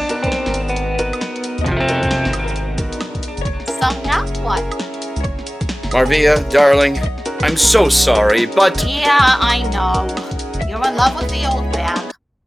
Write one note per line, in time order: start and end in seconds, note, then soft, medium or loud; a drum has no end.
0.00 3.19 B3 medium
0.00 12.12 G#4 medium
0.00 3.19 D#5 medium
0.00 3.19 F#5 medium
0.00 3.19 A#5 medium
0.00 snare soft
0.09 0.97 B3 medium
0.09 0.97 D#4 medium
0.09 0.97 F#4 medium
0.09 0.97 A#4 loud
0.09 open hi-hat loud
0.09 shaker medium
0.24 0.33 B4 medium
0.24 kick loud
0.24 closed hi-hat medium
0.24 shaker soft
0.29 12.12 C#5 medium
0.29 snare loud
0.29 shaker soft
0.46 0.53 G#1 loud
0.46 0.56 A#4 medium
0.46 snare medium
0.54 0.98 G#1 loud
0.54 open hi-hat loud
0.54 shaker medium
0.68 shaker soft
0.76 closed hi-hat medium
0.76 shaker soft
0.91 12.12 F#5 medium
0.99 1.12 G#1 medium
0.99 1.86 B3 loud
0.99 1.86 D#4 medium
0.99 1.87 F#4 medium
0.99 1.87 A#4 loud
0.99 1.14 B4 medium
0.99 open hi-hat loud
0.99 shaker medium
1.03 10.62 A#5 medium
1.13 closed hi-hat medium
1.13 high woodblock medium
1.13 shaker soft
1.21 1.36 B4 medium
1.21 snare loud
1.21 shaker soft
1.36 closed hi-hat medium
1.44 open hi-hat loud
1.44 shaker medium
1.58 1.65 D#2 medium
1.58 closed hi-hat soft
1.58 shaker soft
1.66 1.79 G#1 loud
1.66 1.86 D#5 loud
1.66 kick loud
1.66 closed hi-hat medium
1.66 shaker soft
1.80 snare soft
1.88 2.76 B3 medium
1.88 2.76 D#4 medium
1.88 2.76 F#4 medium
1.88 2.76 A#4 medium
1.88 open hi-hat loud
1.88 shaker medium
2.03 kick loud
2.03 snare soft
2.03 closed hi-hat medium
2.03 shaker soft
2.11 snare loud
2.11 shaker soft
2.25 2.32 G#1 loud
2.25 snare medium
2.33 2.77 G#1 loud
2.33 open hi-hat loud
2.33 high woodblock medium
2.33 shaker medium
2.48 2.65 A#4 loud
2.48 shaker soft
2.56 closed hi-hat medium
2.56 shaker soft
2.78 2.91 G#1 medium
2.78 3.22 B3 medium
2.78 3.22 D#4 medium
2.78 3.22 F#4 medium
2.78 3.22 A#4 medium
2.78 kick loud
2.78 open hi-hat loud
2.78 shaker medium
2.93 closed hi-hat medium
2.93 shaker soft
3.01 snare loud
3.01 high woodblock medium
3.01 shaker soft
3.15 kick medium
3.15 closed hi-hat medium
3.23 6.77 C#5 medium
3.23 6.77 E5 medium
3.23 6.77 G#5 medium
3.23 10.58 A#5 medium
3.23 open hi-hat loud
3.23 shaker medium
3.37 3.44 F#1 medium
3.37 closed hi-hat soft
3.37 shaker soft
3.45 3.58 F#1 loud
3.45 3.65 C#5 loud
3.45 kick loud
3.45 closed hi-hat medium
3.45 shaker soft
3.60 snare soft
3.67 4.55 C#4 medium
3.67 4.55 E4 medium
3.67 4.55 G#4 medium
3.67 4.55 A#4 loud
3.67 open hi-hat loud
3.67 shaker medium
3.82 3.91 A#4 medium
3.82 kick loud
3.82 closed hi-hat medium
3.82 shaker soft
3.90 snare loud
3.90 shaker soft
4.04 4.11 F#1 loud
4.04 4.14 G#4 medium
4.04 snare medium
4.12 4.56 F#1 loud
4.12 open hi-hat loud
4.12 shaker medium
4.27 shaker soft
4.35 closed hi-hat medium
4.35 shaker soft
4.57 4.70 F#1 medium
4.57 5.45 C#4 loud
4.57 5.45 E4 medium
4.57 5.45 G#4 medium
4.57 4.72 A#4 medium
4.57 5.45 A#4 loud
4.57 open hi-hat loud
4.57 shaker medium
4.72 closed hi-hat medium
4.72 high woodblock medium
4.72 shaker soft
4.79 4.95 A#4 medium
4.79 snare loud
4.79 shaker soft
4.94 closed hi-hat soft
5.02 open hi-hat loud
5.02 shaker medium
5.16 5.23 C#2 medium
5.16 closed hi-hat soft
5.16 shaker soft
5.24 5.37 F#1 loud
5.24 5.44 C#5 medium
5.24 kick loud
5.24 closed hi-hat medium
5.24 shaker soft
5.39 snare soft
5.47 open hi-hat loud
5.47 shaker medium
5.61 kick loud
5.61 snare soft
5.61 closed hi-hat medium
5.61 shaker soft
5.69 snare loud
5.69 shaker soft
5.83 5.91 F#1 loud
5.83 snare medium
5.91 6.35 F#1 loud
5.91 open hi-hat loud
5.91 high woodblock medium
5.91 shaker medium
6.06 6.23 G#4 medium
6.06 shaker soft
6.14 closed hi-hat medium
6.14 shaker soft
6.36 6.49 F#1 medium
6.36 6.80 C#4 medium
6.36 6.80 E4 medium
6.36 6.80 G#4 medium
6.36 6.80 A#4 medium
6.36 kick loud
6.36 open hi-hat loud
6.36 shaker medium
6.51 closed hi-hat medium
6.51 shaker soft
6.58 snare loud
6.58 high woodblock medium
6.58 shaker soft
6.73 kick medium
6.73 closed hi-hat medium
6.81 10.58 C#5 medium
6.81 12.12 D#5 medium
6.81 10.58 F#5 medium
6.81 open hi-hat loud
6.81 shaker medium
6.95 7.02 B1 medium
6.95 closed hi-hat soft
6.95 shaker soft
7.03 7.16 B1 loud
7.03 7.23 D#5 loud
7.03 kick loud
7.03 closed hi-hat medium
7.03 shaker soft
7.18 snare soft
7.26 8.13 C#4 medium
7.26 8.13 D#4 medium
7.26 8.13 F#4 medium
7.26 8.13 A#4 loud
7.26 open hi-hat loud
7.26 shaker medium
7.40 7.50 B4 medium
7.40 kick loud
7.40 closed hi-hat medium
7.40 shaker soft
7.48 snare loud
7.48 shaker soft
7.62 7.70 B1 loud
7.62 7.72 A#4 medium
7.62 snare medium
7.70 8.14 B1 loud
7.70 open hi-hat loud
7.70 shaker medium
7.85 shaker soft
7.93 closed hi-hat medium
7.93 shaker soft
8.15 8.28 B1 medium
8.15 9.03 C#4 loud
8.15 9.03 D#4 medium
8.15 9.03 F#4 medium
8.15 9.03 A#4 loud
8.15 8.30 B4 medium
8.15 open hi-hat loud
8.15 shaker medium
8.30 closed hi-hat medium
8.30 high woodblock medium
8.30 shaker soft
8.38 8.53 B4 medium
8.38 snare loud
8.38 shaker soft
8.52 closed hi-hat medium
8.60 open hi-hat loud
8.60 shaker medium
8.74 8.82 F#1 medium
8.74 closed hi-hat soft
8.74 shaker soft
8.82 8.95 B1 loud
8.82 9.02 D#5 medium
8.82 kick loud
8.82 closed hi-hat medium
8.82 shaker soft
8.97 snare soft
9.05 9.93 C#4 medium
9.05 9.93 D#4 medium
9.05 9.93 F#4 medium
9.05 9.93 A#4 loud
9.05 open hi-hat loud
9.05 shaker medium
9.19 kick loud
9.19 snare soft
9.19 closed hi-hat medium
9.19 shaker soft
9.27 snare loud
9.27 shaker soft
9.42 9.49 B1 loud
9.42 snare medium
9.50 9.93 B1 loud
9.50 open hi-hat loud
9.50 high woodblock medium
9.50 shaker medium
9.64 9.81 A#4 medium
9.64 shaker soft
9.72 closed hi-hat medium
9.72 shaker soft
9.94 10.07 B1 medium
9.94 10.61 C#4 medium
9.94 10.61 D#4 medium
9.94 10.61 F#4 medium
9.94 10.61 A#4 medium
9.94 kick loud
9.94 open hi-hat loud
9.94 shaker medium
10.09 closed hi-hat medium
10.09 shaker soft
10.17 snare loud
10.17 high woodblock medium
10.17 shaker soft
10.31 kick medium
10.31 closed hi-hat medium
10.39 open hi-hat loud
10.39 shaker medium
10.54 10.61 F#1 medium
10.54 closed hi-hat soft
10.54 shaker soft
10.61 10.74 C#2 loud
10.61 10.81 E5 loud
10.61 12.12 G#5 medium
10.61 12.12 B5 medium
10.61 kick loud
10.61 closed hi-hat medium
10.61 shaker soft
10.76 snare soft
10.84 11.72 B3 medium
10.84 11.72 D#4 medium
10.84 11.72 E4 medium
10.84 11.72 G#4 loud
10.84 open hi-hat loud
10.84 shaker medium
10.98 11.08 C#5 medium
10.98 kick loud
10.98 closed hi-hat medium
10.98 shaker soft
11.06 snare loud
11.06 shaker soft
11.21 11.28 C#2 loud
11.21 11.30 B4 medium
11.21 snare medium
11.29 11.72 C#2 loud
11.29 open hi-hat loud
11.29 shaker medium
11.43 shaker soft
11.51 closed hi-hat medium
11.51 shaker soft
11.71 11.86 C#2 medium
11.71 12.12 B3 loud
11.71 12.12 D#4 medium
11.71 12.12 E4 medium
11.71 12.12 G#4 loud
11.71 11.89 C#5 medium
11.71 12.12 B5 medium
11.71 open hi-hat loud
11.71 shaker medium
11.88 closed hi-hat medium
11.88 high woodblock medium
11.88 shaker soft
11.96 12.11 C#5 medium
11.96 snare loud
11.96 shaker soft